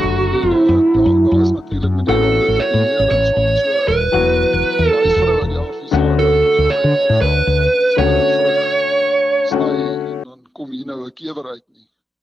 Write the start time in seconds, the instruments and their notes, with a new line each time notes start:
Already playing: grand piano D3 F#3 A3 F#4, lead electric guitar F#4
0.03 fretless electric bass F#1
0.43 fretless electric bass F#1
0.52 lead electric guitar E4, muted fretless electric bass stroke
0.69 fretless electric bass F#2
0.94 fretless electric bass A1
1.06 fretless electric bass F#2
1.31 fretless electric bass F#2
1.57 muted fretless electric bass stroke
1.71 fretless electric bass F#1
1.83 fretless electric bass F#2
2.07 fretless electric bass A1, grand piano E3 A3 C#4 F#4, lead electric guitar A4
2.48 fretless electric bass A1
2.60 lead electric guitar C#5
2.74 fretless electric bass A2
2.99 fretless electric bass A1
3.11 fretless electric bass A1, lead electric guitar C#5
3.36 fretless electric bass A1
3.87 fretless electric bass D#1, lead electric guitar B4
4.12 fretless electric bass E1, grand piano E3 F#3 B3 F#4
4.53 fretless electric bass E1
4.65 muted fretless electric bass stroke
4.79 fretless electric bass E2
4.88 lead electric guitar A4
5.04 fretless electric bass E1
5.16 fretless electric bass E1
5.41 fretless electric bass E1
5.91 fretless electric bass D2, grand piano D3 A3 C#4 F#4
6.19 lead electric guitar A4
6.58 fretless electric bass D2
6.70 lead electric guitar C#5
6.84 fretless electric bass D3
7.09 fretless electric bass A2
7.21 fretless electric bass D2, lead electric guitar B4
7.47 fretless electric bass D2
7.97 fretless electric bass C#2, grand piano D3 A3 C#4 F#4, lead electric guitar C#5
9.51 grand piano D3 A3 C#4 F#4